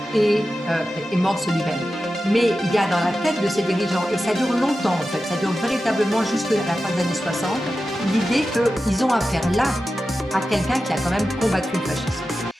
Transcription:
Already playing: string section D3 A#3 C4 F4 C5
1.48 string section F3 G#3 C4 G4, synth pluck C4, supersaw synth F5
1.60 supersaw synth F4, synth pluck C5
1.71 synth pluck C4, supersaw synth F5
1.82 synth pluck A#3, supersaw synth F4
1.93 synth pluck D#4, supersaw synth F4
2.04 supersaw synth F4, synth pluck C5
2.15 synth pluck C5, supersaw synth F5
2.26 supersaw synth F4, synth pluck G4
2.37 synth pluck C4, supersaw synth F4
2.48 supersaw synth F4, synth pluck C5
2.59 synth pluck F4, supersaw synth G5
2.70 synth pluck A#3, supersaw synth F4
2.81 synth pluck D#4, supersaw synth F4
2.92 synth pluck C5, supersaw synth F5
3.03 synth pluck C4, supersaw synth F4
3.14 supersaw synth F4, synth pluck C5
3.25 synth pluck C4, supersaw synth F5
3.36 supersaw synth F4, synth pluck C5
3.47 synth pluck C4, supersaw synth F5
3.58 supersaw synth F4, synth pluck C5
3.69 synth pluck D#4, supersaw synth F4
3.80 supersaw synth F4, synth pluck C5
3.91 synth pluck C4, supersaw synth F5
4.02 supersaw synth F4, synth pluck C5
4.13 synth pluck C4, supersaw synth F4
4.24 supersaw synth F4, synth pluck G4
4.35 synth pluck C4, supersaw synth G5
4.46 supersaw synth F4, synth pluck C5
4.57 synth pluck C4, supersaw synth F4
4.68 synth pluck C4, supersaw synth F5
4.79 synth pluck G3, supersaw synth F4
4.90 synth pluck A#3, supersaw synth F4
5.01 string section D3 G3 C5, synth pluck C4, supersaw synth D5, riser
5.12 supersaw synth G4, synth pluck C5
5.24 synth pluck C4, supersaw synth D5
5.35 synth pluck A#3, supersaw synth G4
5.46 synth pluck D4, supersaw synth G4
5.57 supersaw synth G4, synth pluck C5
5.68 synth pluck C5, supersaw synth D5
5.79 supersaw synth G4, synth pluck G4
5.90 synth pluck C4, supersaw synth G4
6.01 supersaw synth G4, synth pluck C5
6.11 synth pluck F4, supersaw synth D5
6.23 synth pluck A#3, supersaw synth G4
6.33 synth pluck D4, supersaw synth G4
6.45 synth pluck C5, supersaw synth D5
6.56 synth pluck C4, supersaw synth G4
6.67 supersaw synth G4, synth pluck C5
6.78 synth pluck C4, string section F4, supersaw synth C5
6.89 supersaw synth D4, synth pluck C5
7.00 synth pluck C4, supersaw synth C5
7.11 supersaw synth D4, synth pluck C5
7.22 supersaw synth D4, synth pluck D4
7.33 supersaw synth D4, synth pluck C5
7.44 synth pluck C4, supersaw synth A#4
7.55 supersaw synth D4, synth pluck C5
7.66 synth pluck C4, supersaw synth D4
7.77 supersaw synth D4, synth pluck G4
7.88 supersaw synth G4, synth pluck G4
7.99 synth pluck A#3, supersaw synth D4
8.10 synth pluck C4, supersaw synth D4
8.21 supersaw synth F4, synth pluck G4
8.32 supersaw synth D4, synth pluck G4
8.43 supersaw synth D4, synth pluck C5
8.54 string section C3 G3 A#3 D#4 G4, synth pluck C4, supersaw synth A#4 D5, closed hi-hat, riser
8.66 supersaw synth G4, synth pluck C5, closed hi-hat
8.77 fm bass C2, synth pluck C4, supersaw synth A#4 D5, open hi-hat, percussion blips
8.88 synth pluck A#3, supersaw synth G4, closed hi-hat
8.99 synth pluck D#4, supersaw synth G4, closed hi-hat
9.10 supersaw synth G4, synth pluck C5, closed hi-hat
9.21 fm bass C2, supersaw synth A#4 D5, synth pluck C5, open hi-hat
9.32 supersaw synth G4, synth pluck G4, closed hi-hat
9.43 fm bass G1, synth pluck C4, supersaw synth G4, closed hi-hat
9.54 supersaw synth G4, synth pluck C5, closed hi-hat
9.65 fm bass C2, synth pluck F4, supersaw synth C5 D#5, open hi-hat
9.76 synth pluck A#3, supersaw synth G4, closed hi-hat
9.87 synth pluck D#4, supersaw synth G4, closed hi-hat
9.98 supersaw synth A#4 D5, synth pluck C5, closed hi-hat
10.09 fm bass C2, synth pluck C4, supersaw synth G4, open hi-hat
10.20 supersaw synth G4, synth pluck C5, closed hi-hat, percussion blips
10.31 synth pluck C4, supersaw synth D#4 C5, closed hi-hat
10.42 supersaw synth C4, synth pluck C5, closed hi-hat
10.53 fm bass C2, synth pluck C4, supersaw synth D#4 C5, open hi-hat, percussion blips
10.64 supersaw synth C4, synth pluck C5, closed hi-hat
10.75 supersaw synth C4, synth pluck D#4, closed hi-hat
10.86 supersaw synth C4, synth pluck C5, closed hi-hat
10.97 fm bass C2, synth pluck C4, supersaw synth D#4 C5, open hi-hat
11.08 supersaw synth C4, synth pluck C5, closed hi-hat
11.19 fm bass G1, supersaw synth C4, synth pluck C4, closed hi-hat
11.30 supersaw synth C4, synth pluck G4, closed hi-hat
11.41 fm bass C2, synth pluck C4, supersaw synth A#4 D5, open hi-hat
11.52 supersaw synth C4, synth pluck C5, closed hi-hat, percussion blips
11.63 supersaw synth C4, synth pluck C4, closed hi-hat
11.74 synth pluck C4, supersaw synth D#4 C5, closed hi-hat
11.85 fm bass C2, synth pluck G3, supersaw synth C4, open hi-hat, percussion blips
11.96 synth pluck A#3, supersaw synth C4, closed hi-hat
12.07 string section F3 A#3 D4 F4, synth pluck C4, supersaw synth G#4 C5, kick, closed hi-hat
12.18 supersaw synth F4, synth pluck C5, closed hi-hat
12.29 fm bass A#1, synth pluck C4, supersaw synth G#4 C5, open hi-hat, percussion blips
12.40 synth pluck A#3, supersaw synth F4, closed hi-hat

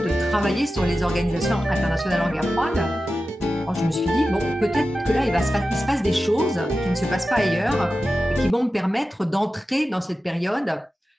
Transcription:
0.00 steel-string acoustic guitar A#3 D4 A4
0.08 upright bass D2, steel-string acoustic guitar D3 F4, clarinet D5
0.12 steel-string acoustic guitar F3 C4 D4 A4
0.38 steel-string acoustic guitar D3 F#4
0.43 steel-string acoustic guitar F3 C4 D4 G4 A4
0.75 upright bass G1, steel-string acoustic guitar D3 F3 B3 D4 G4 G#4
1.08 steel-string acoustic guitar D3 F3 B3 D4 G4
1.29 steel-string acoustic guitar B3 D4 G4
1.36 steel-string acoustic guitar F#4
1.41 upright bass C2, steel-string acoustic guitar C3 G3 A#3 D#4 G4, clarinet C5
1.65 clarinet D5
1.75 steel-string acoustic guitar C3 G3 A#3 D#4 G4
1.99 clarinet D#5
2.08 upright bass G1, steel-string acoustic guitar C3 G3 A#3 D#4 G4, clarinet D5
2.31 clarinet A#4
2.42 steel-string acoustic guitar C3 G3 A#3 D#4 F4 G4
2.46 clarinet A4
2.62 steel-string acoustic guitar A#3 D#4 G4, clarinet A#4
2.74 upright bass E2, steel-string acoustic guitar E3 A#3 D4 G4, clarinet E5
3.07 steel-string acoustic guitar E3 A#3 D4 G4 A#4
3.28 steel-string acoustic guitar A4
3.40 upright bass A1, steel-string acoustic guitar E3 G3 C#4 E4 G4 A4
3.75 steel-string acoustic guitar E3 G3 C#4 E4 A4
3.93 steel-string acoustic guitar C#4 E4 A4
4.06 upright bass D2, steel-string acoustic guitar D3 F3 C4 D4 F4 A4, clarinet A5
4.27 clarinet G5
4.39 upright bass G1, steel-string acoustic guitar D3 F3 C4 D4 A4
4.61 clarinet F5
4.72 upright bass A1, steel-string acoustic guitar D3 F3 C4 D4 A4, clarinet A5
4.95 clarinet G5
5.05 upright bass A#1, steel-string acoustic guitar D3 F3 C4 D4 A4
5.26 steel-string acoustic guitar C4 D4 A4, clarinet F5
5.37 upright bass C2, steel-string acoustic guitar C3 G3 A#3 D#4 G4
5.41 clarinet D#5
5.62 clarinet G5
5.71 steel-string acoustic guitar C3 G3 A#3 D#4 G4
6.04 upright bass F2, steel-string acoustic guitar F3 C4 D#4 A4
6.38 steel-string acoustic guitar F3 C4 D#4 G4 A4
6.58 steel-string acoustic guitar C4 D#4 F4 A4
6.70 upright bass A#1, steel-string acoustic guitar D3 F3 A#3 D4 G4 A4
6.77 clarinet A#4
6.95 clarinet C5
7.03 steel-string acoustic guitar D3 F3 A#3 D4 A4
7.27 clarinet D5
7.36 upright bass A1, steel-string acoustic guitar D3 F3 A#3 D4 A4
7.68 upright bass G1, steel-string acoustic guitar D3 F3 A#3 D4 A4
7.73 clarinet C5
7.90 steel-string acoustic guitar A#3 D4 A4
8.02 upright bass F1, steel-string acoustic guitar F3 C4 D#4 F4 G#4
8.06 clarinet D5
8.35 steel-string acoustic guitar F3 C4 D#4 G#4, clarinet C5

